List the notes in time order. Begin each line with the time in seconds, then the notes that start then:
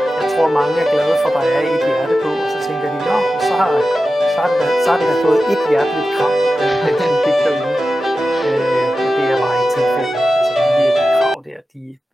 0.03 D4 B4 D5
0.07 D3 B3 B4
0.20 G2 D3 B3 D4 G4
0.39 B4
0.45 D3 B3 D4 A4
0.60 G2 D3 B3 D4 B4
0.85 D3 B3 D4 D5
0.98 G2 D3 B3 D4 D5 E5
1.25 D3 B3 D4 C5
1.41 G2 E3 C4 E4 B4
1.66 E3 C4 E4 B4
1.80 G2 E3 C4 E4 C5
2.04 E3 C4 E4 A4
2.19 G2 D3 B3 D4 G4
2.45 D3 B3 D4
2.60 G2 D3 B3 D4
2.85 D3 B3 D4
3.00 G2 D3 B3 D4 B4
3.25 D3 B3 D4
3.40 G2 D3 B3 D4 G4
3.65 D3 B3 D4 A4
3.77 G2 B4 D5
3.82 D3 B3 D4
3.91 E5 F#5
3.96 E5
4.04 B3 D4 D5
4.08 D3
4.21 G2 D3 B3 D4
4.44 D3 B3 D4 C5
4.56 D5
4.60 G2 E3 B3 E4 B4
4.85 E3 B3 E4 G4
5.00 G2 E3 B3 E4 B4
5.25 E3 B3 E4 A4
5.36 G2 B4 D5
5.40 E3 B3 E4 B4
5.60 E4 D5
5.65 E3 B3 A4
5.76 G2 E3 B3 G4 B4
5.81 E4
6.04 E3 B3 E4
6.17 G2 D3 B3 D4 B4 D5
6.43 D3 B3 D4
6.52 A4 D5
6.58 G2 D3 B3 D4 G4
6.81 D4 A4 B4
6.85 D3 B3 A4
6.95 G2 B4 D5
6.99 D3 B3 D4
7.23 D3 B3 D4 D5
7.38 G2 D3 B3 D4
7.56 D5
7.60 D4 C5 E5
7.65 D3 B3
7.75 G2 E3 B4 D5
7.79 C4 E4 B4
8.00 C4 E4 G4 D5
8.05 E3
8.16 G2 E3 C4 E4 B4
8.38 E4 A4 D5
8.44 E3 C4
8.56 G2 E3 C4 E4 B4
8.82 E3 C4 E4
8.94 G2 G4 D5
8.98 E3 C4 E4 G4
9.22 E3 C4 E4
9.32 B4 C5
9.37 B2 D3 B3 F#4 B4
9.62 D3 B3 F#4
9.74 B2 D3 B3 F#4 B4 D5
9.78 B4
9.98 F#4 F#5 G#5
10.02 D3 B3 F#5
10.13 B2 D3 B3 E5 G#5
10.18 F#4
10.41 D3 B3 F#4
10.56 B2 D3 B3 F#4 D5
10.80 D3 B3 F#4
10.95 G2 E3 B3 G4 E5
11.20 E3 B3 G4 G5